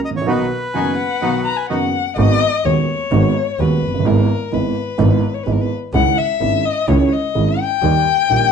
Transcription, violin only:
0.74 0.96 G#5 medium
0.98 1.42 F#5 medium
1.45 1.58 A#5 medium
1.57 1.69 G#5 medium
1.69 2.13 F#5 medium
2.17 2.67 D#5 loud
2.66 3.62 C#5 medium
3.60 4.09 B4 medium
4.07 4.56 A#4 medium
4.54 5.36 B4 medium
5.35 5.45 C#5 medium
5.44 5.54 B4 medium
5.53 5.63 A#4 medium
5.62 5.71 B4 medium
5.95 6.20 F#5 medium
6.18 6.67 E5 medium
6.66 6.91 D#5 medium
6.89 7.14 C#5 medium
7.13 7.62 D#5 medium
7.60 8.51 G5 loud

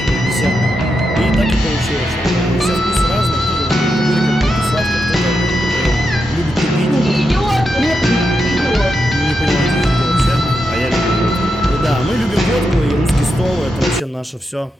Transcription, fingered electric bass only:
0.07 0.30 B1 medium
0.44 0.67 B1 medium
0.80 1.02 B1 medium
1.17 1.39 A2 medium
1.52 2.20 E1 medium
2.25 2.58 A#1 medium
2.61 2.94 E1 medium
2.97 3.65 E1 medium
3.70 4.37 D2 medium
4.41 5.09 E1 medium
5.14 5.47 A#1 loud
5.49 5.83 E1 medium
5.86 6.54 E1 loud
6.58 7.26 D2 medium
7.30 7.99 E1 medium
8.03 8.36 A#1 loud
8.38 8.72 E1 medium
8.75 9.43 E1 medium
9.48 9.81 G1 medium
9.84 10.17 B1 medium
10.20 10.88 E1 medium
10.93 11.26 A#1 medium
11.29 11.62 E1 medium
11.64 12.33 E1 medium
12.37 12.70 G1 medium
12.73 13.07 B1 medium
13.09 13.78 E1 medium
13.81 14.00 A#1 medium

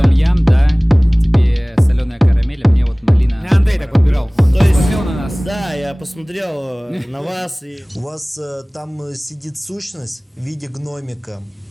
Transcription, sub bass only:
0.15 0.25 A1 medium
0.26 0.36 A1 loud
0.37 0.47 A1 medium
0.59 0.68 A1 medium
0.69 0.80 A1 loud
0.81 0.91 A1 medium
1.02 1.12 A1 medium
1.13 1.24 A1 medium
1.24 1.34 A1 medium

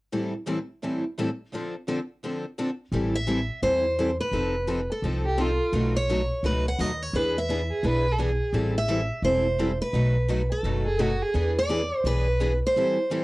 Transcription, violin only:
5.26 5.42 G4 medium
5.41 5.86 F4 medium
7.70 7.86 G#4 medium
7.85 8.13 B4 loud
8.12 8.21 A4 medium
8.20 8.65 G#4 medium
10.86 11.02 G#4 medium
11.01 11.24 F#4 medium
11.22 11.46 G#4 medium

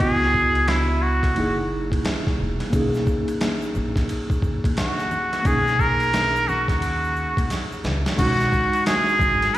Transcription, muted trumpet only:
0.00 0.70 G#4 loud
0.69 1.04 E4 medium
1.03 1.71 F#4 medium
4.78 5.48 F#4 medium
5.47 5.82 G#4 loud
5.81 6.50 A#4 loud
6.48 6.69 F#4 loud
6.69 7.68 F#4 medium
8.19 8.83 F#4 loud
8.86 9.56 G#4 loud

